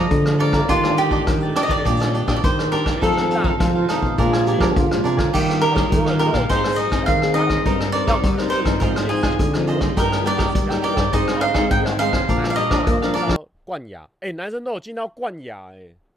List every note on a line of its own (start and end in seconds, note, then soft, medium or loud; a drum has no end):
0.00 0.35 F3 medium
0.00 0.36 A3 medium
0.00 0.40 D#5 medium
0.11 0.67 F2 soft
0.11 0.61 D3 loud
0.11 kick medium
0.11 closed hi-hat medium
0.26 cross-stick medium
0.39 0.59 F3 medium
0.39 0.59 A3 soft
0.39 0.59 D4 medium
0.39 0.53 A4 medium
0.39 0.53 D5 medium
0.39 0.70 D5 loud
0.39 0.53 F5 medium
0.39 0.52 A#5 medium
0.39 closed hi-hat medium
0.53 0.68 D5 soft
0.53 0.68 F5 soft
0.53 0.67 A#5 soft
0.53 kick medium
0.53 cross-stick medium
0.53 closed hi-hat soft
0.68 1.19 D#3 medium
0.68 1.25 D#3 medium
0.68 0.79 A#3 medium
0.68 0.96 D4 medium
0.68 0.80 D4 medium
0.68 0.96 F4 medium
0.68 0.97 G4 medium
0.68 0.80 G4 medium
0.68 0.98 D5 medium
0.68 0.97 D#5 medium
0.68 kick medium
0.68 closed hi-hat medium
0.83 1.24 A#3 medium
0.83 1.24 D4 medium
0.83 1.24 G4 medium
0.83 cross-stick medium
0.97 1.10 D4 medium
0.97 1.52 G4 loud
0.97 1.11 G4 soft
0.97 1.11 D5 medium
0.97 1.11 D#5 medium
0.97 closed hi-hat soft
1.11 1.21 D4 medium
1.11 1.21 G4 medium
1.11 1.22 D5 medium
1.11 1.22 D#5 medium
1.11 kick medium
1.11 closed hi-hat soft
1.27 1.83 A#2 soft
1.27 1.52 D#3 medium
1.27 1.65 A#3 soft
1.27 1.65 D4 medium
1.27 1.66 G4 medium
1.27 kick medium
1.27 cross-stick medium
1.27 closed hi-hat medium
1.43 1.55 G4 soft
1.43 1.56 D5 medium
1.43 1.55 D#5 soft
1.55 1.70 D4 medium
1.55 1.70 G4 medium
1.55 1.62 D5 loud
1.55 1.68 D5 medium
1.55 1.69 D#5 medium
1.55 cross-stick medium
1.55 closed hi-hat medium
1.63 1.70 D#5 medium
1.68 1.82 D#3 medium
1.68 1.84 G4 soft
1.68 1.84 D5 soft
1.68 2.35 D5 medium
1.68 1.84 D#5 soft
1.68 kick medium
1.85 2.23 A#2 loud
1.85 2.41 D#3 medium
1.85 2.13 A#3 medium
1.85 1.99 D4 medium
1.85 2.13 D4 medium
1.85 1.99 G4 medium
1.85 2.13 G4 medium
1.85 1.99 D5 medium
1.85 1.99 D#5 medium
1.85 kick medium
1.85 closed hi-hat medium
2.00 2.13 G4 soft
2.00 2.13 D5 soft
2.00 2.14 D#5 soft
2.00 cross-stick medium
2.14 2.26 D4 soft
2.14 2.27 G4 medium
2.14 2.27 D5 medium
2.14 2.27 D#5 medium
2.14 closed hi-hat soft
2.26 2.40 A#2 medium
2.26 2.67 A#3 medium
2.26 2.37 D4 medium
2.26 2.67 D4 medium
2.26 2.37 G4 medium
2.26 2.68 G4 medium
2.26 2.38 D5 medium
2.26 2.38 D#5 medium
2.26 kick medium
2.26 cross-stick medium
2.36 2.44 D5 medium
2.44 2.99 A#2 soft
2.44 2.93 D#3 loud
2.44 2.74 C5 medium
2.44 kick medium
2.44 closed hi-hat medium
2.59 cross-stick medium
2.59 closed hi-hat soft
2.72 2.99 A#3 medium
2.72 2.86 D4 medium
2.72 3.00 D4 medium
2.72 2.86 G4 medium
2.72 3.00 G4 medium
2.72 3.02 A#4 medium
2.72 2.84 D5 medium
2.72 2.85 D#5 medium
2.72 closed hi-hat soft
2.85 3.00 G4 soft
2.85 3.00 D5 soft
2.85 3.00 D#5 soft
2.85 kick medium
2.85 cross-stick medium
3.01 3.57 F2 medium
3.01 3.11 D#3 medium
3.01 3.51 F3 medium
3.01 3.11 A3 medium
3.01 3.11 C4 medium
3.01 3.29 D#4 medium
3.01 3.30 A4 medium
3.01 4.15 A4 medium
3.01 3.30 C5 medium
3.01 3.30 F5 medium
3.01 kick medium
3.01 closed hi-hat medium
3.17 3.56 D#3 medium
3.17 3.56 A3 medium
3.17 3.56 C4 medium
3.17 cross-stick medium
3.17 closed hi-hat soft
3.30 3.43 D#4 soft
3.30 3.44 A4 soft
3.30 3.44 C5 medium
3.30 3.44 F5 medium
3.30 closed hi-hat soft
3.44 3.54 D#4 medium
3.44 3.54 A4 medium
3.44 3.54 C5 medium
3.44 3.54 F5 medium
3.44 kick medium
3.59 4.15 C3 medium
3.59 3.77 D#3 soft
3.59 3.85 F3 medium
3.59 3.77 A3 medium
3.59 3.77 C4 medium
3.59 3.87 F4 medium
3.59 kick medium
3.59 cross-stick medium
3.59 closed hi-hat medium
3.75 3.88 A4 soft
3.75 3.88 C5 soft
3.75 3.88 F5 soft
3.88 4.06 D#3 medium
3.88 4.06 A3 medium
3.88 4.06 C4 medium
3.88 4.02 D#4 medium
3.88 4.19 D#4 medium
3.88 4.02 A4 medium
3.88 4.01 C5 medium
3.88 4.00 F5 medium
3.88 cross-stick medium
3.88 closed hi-hat soft
4.01 4.15 B2 medium
4.01 4.16 A4 soft
4.01 4.16 C5 soft
4.01 4.16 F5 soft
4.01 kick medium
4.18 4.55 A#2 loud
4.18 4.73 A#2 medium
4.18 4.57 F3 medium
4.18 4.57 G#3 medium
4.18 4.31 D4 medium
4.18 4.57 D4 medium
4.18 4.48 F4 medium
4.18 4.31 A#4 medium
4.18 4.32 D5 medium
4.18 4.32 G#5 medium
4.18 kick medium
4.18 closed hi-hat medium
4.33 4.46 A#4 soft
4.33 4.46 D5 soft
4.33 4.46 G#5 soft
4.33 cross-stick medium
4.47 4.59 D4 soft
4.47 4.78 G4 loud
4.47 4.59 A#4 soft
4.47 4.59 D5 medium
4.47 4.60 G#5 medium
4.47 closed hi-hat soft
4.59 4.72 F3 medium
4.59 4.85 F3 medium
4.59 4.85 G#3 medium
4.59 4.70 D4 medium
4.59 4.86 D4 medium
4.59 4.70 A#4 medium
4.59 4.70 D5 medium
4.59 4.70 G#5 medium
4.59 kick medium
4.59 cross-stick medium
4.76 5.31 F2 soft
4.76 4.88 D3 medium
4.76 5.34 F4 medium
4.76 kick medium
4.76 closed hi-hat medium
4.91 5.04 A#2 medium
4.91 5.01 F3 medium
4.91 5.01 G#3 medium
4.91 5.01 D4 medium
4.91 cross-stick medium
5.04 5.18 C3 medium
5.04 5.23 F3 medium
5.04 5.24 G#3 soft
5.04 5.18 D4 medium
5.04 5.24 D4 medium
5.04 5.17 A#4 medium
5.04 5.17 D5 medium
5.04 5.16 G#5 medium
5.04 closed hi-hat soft
5.17 5.31 D3 medium
5.17 5.32 A#4 soft
5.17 5.32 D5 soft
5.17 5.31 G#5 soft
5.17 kick medium
5.17 cross-stick medium
5.17 closed hi-hat soft
5.33 5.89 D#3 medium
5.33 5.83 D#3 medium
5.33 5.61 G3 medium
5.33 5.61 A#3 medium
5.33 5.60 F4 medium
5.33 5.61 F4 medium
5.33 5.60 G4 medium
5.33 5.61 G4 medium
5.33 5.61 D#5 medium
5.33 5.61 F5 medium
5.33 kick medium
5.33 crash medium
5.50 cross-stick medium
5.50 closed hi-hat soft
5.61 5.73 F4 soft
5.61 5.74 G4 medium
5.61 6.18 A#4 loud
5.61 5.74 D#5 soft
5.61 5.75 F5 soft
5.61 closed hi-hat soft
5.75 6.15 G3 medium
5.75 6.16 A#3 medium
5.75 5.85 F4 medium
5.75 6.16 F4 soft
5.75 5.85 G4 medium
5.75 5.85 D#5 medium
5.75 5.86 F5 medium
5.75 kick medium
5.75 cross-stick medium
5.91 6.47 A#2 soft
5.91 6.29 D#3 loud
5.91 kick medium
5.91 closed hi-hat medium
6.06 6.19 G4 soft
6.06 6.19 D#5 soft
6.06 6.20 F5 soft
6.06 cross-stick medium
6.19 6.37 G3 medium
6.19 6.37 A#3 medium
6.19 6.34 F4 medium
6.19 6.38 F4 medium
6.19 6.34 G4 medium
6.19 6.50 A#4 medium
6.19 6.33 D#5 medium
6.19 6.32 F5 medium
6.19 closed hi-hat medium
6.33 6.46 A#2 medium
6.33 6.49 G4 soft
6.33 6.48 D#5 soft
6.33 6.48 F5 soft
6.33 kick medium
6.33 cross-stick medium
6.49 6.99 G#2 medium
6.49 7.05 G#3 medium
6.49 6.77 C4 medium
6.49 6.63 D#4 medium
6.49 6.77 D#4 medium
6.49 6.63 G#4 medium
6.49 6.77 G#4 medium
6.49 6.77 C5 medium
6.49 6.63 C5 medium
6.49 6.64 D#5 medium
6.49 kick medium
6.49 closed hi-hat medium
6.64 6.78 G#4 soft
6.64 6.78 C5 soft
6.64 6.78 D#5 medium
6.64 cross-stick medium
6.76 6.91 D#4 medium
6.76 6.91 G#4 medium
6.76 6.91 C5 soft
6.76 7.06 D#5 medium
6.76 6.92 D#5 soft
6.76 closed hi-hat soft
6.91 7.16 C4 medium
6.91 7.17 D#4 medium
6.91 7.01 D#4 medium
6.91 7.17 G#4 medium
6.91 7.02 G#4 medium
6.91 7.02 C5 medium
6.91 7.02 D#5 medium
6.91 kick medium
6.91 cross-stick medium
6.91 closed hi-hat soft
7.06 7.57 D#3 medium
7.06 7.63 D#3 medium
7.06 7.34 F5 medium
7.06 kick medium
7.06 closed hi-hat medium
7.22 7.61 C4 medium
7.22 7.61 D#4 medium
7.22 7.62 G#4 medium
7.22 cross-stick medium
7.34 7.49 D#4 medium
7.34 7.50 G#4 medium
7.34 7.49 C5 medium
7.34 7.89 D#5 loud
7.34 7.48 D#5 medium
7.34 closed hi-hat soft
7.49 7.64 G#4 soft
7.49 7.64 C5 soft
7.49 7.64 D#5 soft
7.49 kick medium
7.49 cross-stick medium
7.65 8.15 G2 medium
7.65 8.21 G3 medium
7.65 7.83 C4 medium
7.65 7.92 D#4 medium
7.65 7.83 D#4 medium
7.65 7.93 A#4 medium
7.65 7.83 A#4 medium
7.65 7.93 C5 medium
7.65 7.94 D#5 medium
7.65 kick medium
7.65 closed hi-hat medium
7.80 cross-stick medium
7.92 8.22 C4 medium
7.92 8.06 D#4 medium
7.92 8.22 D#4 medium
7.92 8.06 A#4 soft
7.92 8.22 A#4 medium
7.92 8.06 C5 medium
7.92 8.47 D5 loud
7.92 8.07 D#5 medium
7.92 closed hi-hat soft
8.07 8.17 D#4 medium
8.07 8.17 A#4 medium
8.07 8.17 C5 medium
8.07 8.17 D#5 medium
8.07 kick medium
8.07 cross-stick medium
8.07 closed hi-hat soft
8.23 8.61 G3 loud
8.23 8.66 G3 soft
8.23 kick medium
8.23 closed hi-hat medium
8.38 8.63 C4 medium
8.38 8.63 D#4 medium
8.38 8.51 A#4 soft
8.38 8.64 A#4 medium
8.38 8.51 C5 soft
8.38 8.51 D#5 medium
8.38 cross-stick medium
8.50 8.65 D#4 medium
8.50 8.65 A#4 medium
8.50 8.58 C5 medium
8.50 8.65 C5 medium
8.50 8.64 D#5 medium
8.50 closed hi-hat soft
8.64 8.78 G2 medium
8.64 9.06 F3 medium
8.64 9.06 C4 medium
8.64 9.06 D#4 medium
8.64 8.80 A#4 soft
8.64 8.80 C5 soft
8.64 8.79 D#5 medium
8.64 kick medium
8.64 cross-stick medium
8.64 closed hi-hat soft
8.80 9.31 G#2 loud
8.80 9.37 G#2 soft
8.80 8.95 F4 medium
8.80 8.95 G#4 medium
8.80 8.88 A#4 medium
8.80 8.95 C5 medium
8.80 8.94 D#5 medium
8.80 kick medium
8.80 closed hi-hat medium
8.96 9.09 G#4 soft
8.96 9.10 C5 soft
8.96 9.09 D#5 soft
8.96 cross-stick medium
8.96 closed hi-hat soft
9.09 9.50 F3 soft
9.09 9.50 C4 soft
9.09 9.50 D#4 medium
9.09 9.22 F4 soft
9.09 9.64 G#4 medium
9.09 9.22 G#4 soft
9.09 9.23 C5 medium
9.09 9.23 D#5 medium
9.09 closed hi-hat soft
9.23 9.33 F4 medium
9.23 9.33 G#4 medium
9.23 9.33 C5 medium
9.23 9.33 D#5 medium
9.23 kick medium
9.23 cross-stick medium
9.39 9.89 D3 medium
9.39 kick medium
9.39 closed hi-hat medium
9.54 9.79 F3 medium
9.54 9.79 C4 medium
9.54 9.79 D#4 medium
9.54 cross-stick medium
9.67 9.81 F4 medium
9.67 9.81 G#4 medium
9.67 9.80 C5 medium
9.67 9.79 D#5 medium
9.67 closed hi-hat soft
9.81 10.21 G3 medium
9.81 10.21 A#3 medium
9.81 10.22 D#4 medium
9.81 9.96 G#4 soft
9.81 9.96 C5 soft
9.81 9.95 D#5 medium
9.81 kick medium
9.81 cross-stick medium
9.81 closed hi-hat soft
9.97 10.47 G2 medium
9.97 10.53 G2 medium
9.97 10.23 G4 medium
9.97 10.23 A#4 medium
9.97 10.26 A#4 medium
9.97 10.25 D#5 medium
9.97 10.25 G5 medium
9.97 kick medium
9.97 closed hi-hat medium
10.12 cross-stick medium
10.12 closed hi-hat soft
10.25 10.53 G3 medium
10.25 10.53 A#3 soft
10.25 10.54 D#4 medium
10.25 10.36 G4 soft
10.25 10.37 A#4 medium
10.25 10.81 D5 loud
10.25 10.37 D#5 medium
10.25 10.37 G5 medium
10.25 closed hi-hat soft
10.37 10.48 G4 medium
10.37 10.48 A#4 medium
10.37 10.49 D#5 medium
10.37 10.49 G5 medium
10.37 kick medium
10.37 cross-stick medium
10.55 11.10 G2 soft
10.55 10.92 G3 medium
10.55 kick medium
10.55 closed hi-hat medium
10.69 11.09 G3 medium
10.69 11.09 A#3 medium
10.69 11.09 D#4 medium
10.69 10.81 A#4 soft
10.69 10.82 D#5 soft
10.69 10.82 G5 soft
10.69 cross-stick medium
10.82 10.97 G4 medium
10.82 10.96 A#4 medium
10.82 11.11 D5 medium
10.82 10.96 D#5 medium
10.82 10.95 G5 medium
10.82 closed hi-hat soft
10.96 11.10 G2 medium
10.96 11.12 A#4 soft
10.96 11.11 D#5 soft
10.96 11.11 G5 soft
10.96 kick medium
10.96 cross-stick medium
11.12 11.68 G#2 medium
11.12 11.62 G#2 loud
11.12 11.52 G#3 medium
11.12 11.52 C4 medium
11.12 11.27 D#4 medium
11.12 11.52 D#4 medium
11.12 11.27 G#4 medium
11.12 11.27 C5 medium
11.12 11.40 D#5 medium
11.12 11.27 D#5 medium
11.12 kick medium
11.12 closed hi-hat medium
11.28 11.39 G#4 soft
11.28 11.40 C5 soft
11.28 11.41 D#5 soft
11.28 cross-stick medium
11.40 11.53 D#4 medium
11.40 11.53 G#4 soft
11.40 11.53 C5 medium
11.40 11.54 D#5 medium
11.40 11.71 F5 medium
11.40 closed hi-hat medium
11.54 11.95 G#3 medium
11.54 11.95 C4 medium
11.54 11.64 D#4 medium
11.54 11.95 D#4 medium
11.54 11.65 G#4 medium
11.54 11.65 C5 medium
11.54 11.65 D#5 medium
11.54 kick medium
11.54 cross-stick medium
11.54 closed hi-hat soft
11.71 12.20 G#2 loud
11.71 12.27 D#3 medium
11.71 11.79 G5 medium
11.71 kick medium
11.71 closed hi-hat medium
11.86 cross-stick medium
11.99 12.24 G#3 medium
11.99 12.24 C4 medium
11.99 12.13 D#4 medium
11.99 12.25 D#4 medium
11.99 12.12 G#4 medium
11.99 12.12 C5 medium
11.99 12.11 D#5 medium
11.99 12.47 F5 loud
11.99 closed hi-hat medium
12.12 12.28 G#4 soft
12.12 12.27 C5 soft
12.12 12.27 D#5 soft
12.12 kick medium
12.12 cross-stick medium
12.28 12.78 A#2 medium
12.28 12.84 A#2 medium
12.28 12.56 F3 medium
12.28 12.57 A#3 medium
12.28 12.56 D4 medium
12.28 12.57 D4 medium
12.28 12.56 A#4 medium
12.28 12.57 D5 medium
12.28 12.57 F5 medium
12.28 kick medium
12.28 closed hi-hat medium
12.44 cross-stick medium
12.50 12.55 F5 medium
12.56 12.70 D4 soft
12.56 12.71 A#4 medium
12.56 12.70 D5 medium
12.56 13.11 D#5 loud
12.56 12.71 F5 medium
12.56 closed hi-hat soft
12.71 12.86 F3 medium
12.71 12.96 A#3 medium
12.71 12.81 D4 medium
12.71 12.97 D4 medium
12.71 12.81 A#4 medium
12.71 12.81 D5 medium
12.71 12.81 F5 medium
12.71 kick medium
12.71 cross-stick medium
12.71 closed hi-hat soft
12.87 13.01 F3 soft
12.87 13.24 A#3 loud
12.87 kick medium
12.87 closed hi-hat medium
13.02 13.36 F3 medium
13.02 13.36 A#3 medium
13.02 13.36 D4 medium
13.02 13.14 A#4 soft
13.02 13.15 D5 soft
13.02 13.15 F5 soft
13.02 cross-stick medium
13.02 closed hi-hat soft
13.14 13.29 D4 medium
13.14 13.28 A#4 medium
13.14 13.36 D5 medium
13.14 13.28 D5 medium
13.14 13.27 F5 medium
13.14 closed hi-hat soft
13.28 13.36 F3 medium
13.28 13.36 A#4 soft
13.28 13.36 D5 soft
13.28 13.36 F5 medium
13.28 kick medium
13.28 cross-stick medium
13.28 closed hi-hat soft